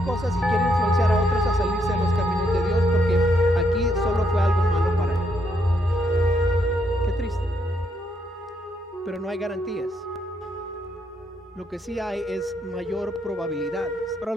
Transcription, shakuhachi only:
0.05 G#4
1.98 G#4 A#4
2.46 A4
2.58 A#4
3.93 G4
4.09 G#4
5.89 A#4
7.91 G4
8.07 G#4
8.92 F#4
9.89 G#4
10.40 G#4
11.84 A#4
12.83 A4
12.97 A#4

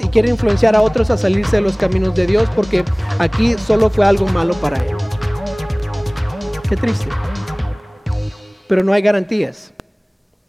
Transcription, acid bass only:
0.03 G#2
0.15 G#2
0.27 F#2
0.39 G#2
0.50 G#2
0.63 G#3
0.74 F#3
0.86 D#3
0.98 G#2
1.10 G#2
1.21 F#2
1.34 G#2
1.45 G#2
1.57 G#3
1.68 F#3
1.81 D#3
1.92 G#2
2.04 G#2
2.16 F#2
2.28 G#2
2.39 G#2
2.52 G#3
2.63 F#3
2.75 D#3
2.87 G#2
2.99 G#2
3.10 F#2
3.23 G#2
3.34 G#2
3.46 G#3
3.57 F#3
3.70 D#3
3.81 G#2
3.93 G#2
4.05 F#2
4.17 G#2
4.28 G#2
4.41 G#3
4.52 F#3
4.64 D#3
4.76 G#2
4.88 G#2
4.99 F#2
5.11 G#2
5.23 G#2
5.35 G#3
5.46 F#3
5.59 D#3
5.70 G#2
5.82 G#2
5.94 F#2
6.06 G#2
6.17 G#2
6.30 G#3
6.41 F#3
6.53 D#3
6.65 G#2
6.77 G#2
6.88 F#2
7.00 G#2
7.12 G#2
7.24 G#3
7.35 F#3
7.48 D#3
7.59 G#2
8.06 G#2

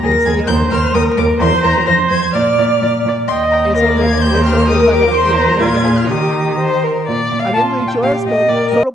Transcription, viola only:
0.03 A#4
0.49 C5
0.95 A#4
1.40 C5
1.87 C5
2.35 D5
3.29 D#5
3.75 A#4
4.22 C5
4.68 A#4
5.14 C5
5.61 F4
6.09 G4
7.56 F4
8.03 G4
8.50 A#4

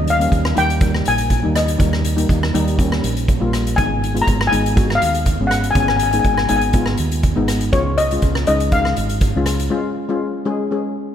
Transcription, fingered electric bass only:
Already playing: D#2
0.32 D#2
0.58 D#2
1.08 A#1
1.46 D#2
1.80 D#2
2.30 D#2
2.55 D#2
3.04 A#1
3.42 A#1
3.78 G#1
4.27 G#1
4.53 G#1
5.02 D#2
5.40 G#1
5.76 G#1
6.25 G#1
6.51 G#1
6.99 D#2
7.38 G#1
7.74 C#2
8.23 C#2
8.48 C#2
8.98 G#1
9.36 C#2

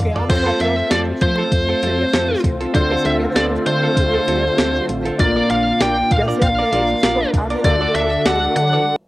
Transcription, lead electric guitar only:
0.30 C5
0.61 E5
0.91 D5
1.22 C5
2.75 C5
3.06 E5
3.36 D5
3.67 C5
5.20 D5
5.51 F5
5.82 G5
6.12 F5
6.42 F5
7.65 D5
7.95 E5
8.26 F#5
8.57 F#5

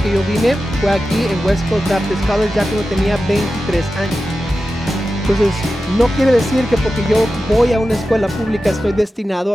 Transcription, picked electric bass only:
Already playing: F#1
0.37 E1
0.73 D2
1.13 E1
1.48 E1
1.86 G1
2.22 A1
2.62 E1
2.98 F#1
3.36 E1
3.73 G1
4.12 E1
4.49 E1
4.87 G1
5.25 A1
5.63 E1
6.01 F#1
6.39 E1
6.77 D2
7.13 E1
7.53 E1
7.69 E1
7.89 E1
8.27 E1
8.46 E1
8.66 D2
8.84 E1

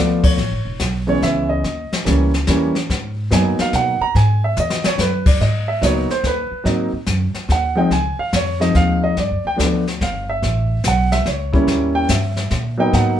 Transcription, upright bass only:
Already playing: D2
0.23 muted upright bass stroke
0.37 A1
0.52 G#1
0.65 E1
0.80 B1
1.22 C#2
1.64 D#2
1.92 muted upright bass stroke
2.06 C#2
2.48 E2
2.90 G#2
3.31 F#2
3.58 muted upright bass stroke
3.73 B2
4.01 muted upright bass stroke
4.15 G#2
4.57 E2
4.85 muted upright bass stroke
4.98 F#2
5.41 G#2
5.82 C#2
6.24 D#2
6.51 muted upright bass stroke
6.65 G#2
6.93 muted upright bass stroke
7.07 F#2
7.34 muted upright bass stroke
7.49 D#2
7.90 C#2
8.18 muted upright bass stroke
8.33 F2
8.75 D#2
9.17 G2
9.31 F2
9.45 D2
9.59 D2
10.01 G1
10.42 A1
10.84 B1
11.26 C#2
11.67 D#2
12.09 G2
12.51 A#2
12.93 G#2

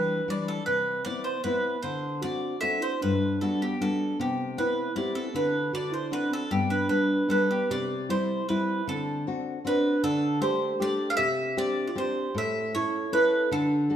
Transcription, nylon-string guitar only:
Already playing: E3 G3 D4
0.28 E3 G3 D4
0.67 C3
1.06 B3 C4 E4
1.45 B3 C4 E4
1.84 D3
2.23 C4 D4 F#4
2.62 C4 D4 F#4
3.03 G2
3.42 G3 B3 F#4
3.81 G3 B3 F#4
4.20 C3
4.57 B3 C4 E4
4.95 B3 C4 E4
5.34 D3
5.73 D3
6.11 C4 D4 F#4
6.51 G2
6.89 G3 B3 D4
7.29 G3 B3 D4
7.70 C3
8.09 G3 C4 E4
8.49 G3 C4 E4
8.87 D3
9.27 C4 D4 F#4
9.65 C4 D4 F#4
10.03 D3
10.41 A3 D4 G4
10.80 A3 D4 G4
11.18 C3
11.57 C4 D4 G4
11.95 C4 D4 G4
12.35 A2
12.74 C#4 E4 A4
13.12 C#4 E4 A4
13.51 D3
13.90 D4 F#4 A4

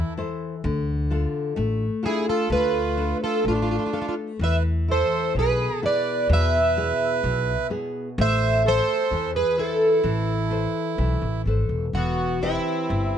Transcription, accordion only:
Already playing: E4
2.05 E4
2.28 F4
2.51 F4
3.23 F4
3.48 D4
4.42 B4
4.90 A4
5.37 G#4
5.85 B4
6.32 B4
8.20 C5
8.67 A4
9.35 G#4
9.58 E4
11.95 B3
12.43 C4

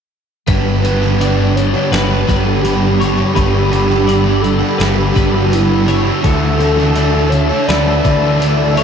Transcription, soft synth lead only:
0.49 B4
1.56 C#5
1.92 B4
2.46 A4
2.62 G4
3.34 G4
4.42 A4
4.78 G4
5.35 F#4
5.54 E4
6.23 A4
7.29 C#5
7.66 D5
8.75 E5

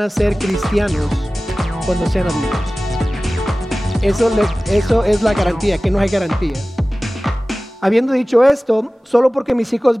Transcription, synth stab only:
0.54 C#4 E4 F#4 A4
1.11 C#4 E4 F#4 A4
1.48 C#4 E4 F#4 A4
2.42 C#4 E4 F#4 A4
3.00 C#4 E4 F#4 A4
3.37 C#4 E4 F#4 A4
4.32 C#4 E4 F#4 A4
4.89 C#4 E4 F#4 A4
5.26 C#4 E4 F#4 A4

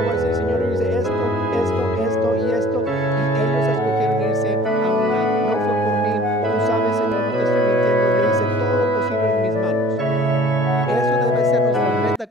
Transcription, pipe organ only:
0.12 E2
0.58 F#2
1.04 G#2 B3 E4 G#4
1.51 F#2
1.96 A2
2.86 C#3 C#4 E4 A4
3.75 A2
4.65 A3 B3 D4 B4
5.54 G#2
6.44 A2 B3 E4 B4
7.33 B2 B3 E4 B4
8.22 G#2 B3 E4 B4
9.11 A2
9.98 C#3 A3 E4 C#5
10.86 B2
11.74 G#2 D4 E4 B4

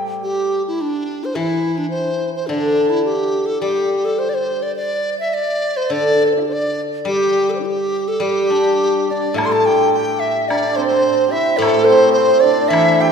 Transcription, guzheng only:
Already playing: G3
1.35 E3
2.49 D3
3.62 G3
5.90 D3
7.05 G3
8.20 G3
8.50 D4
9.34 A2
11.58 A2
12.70 E3

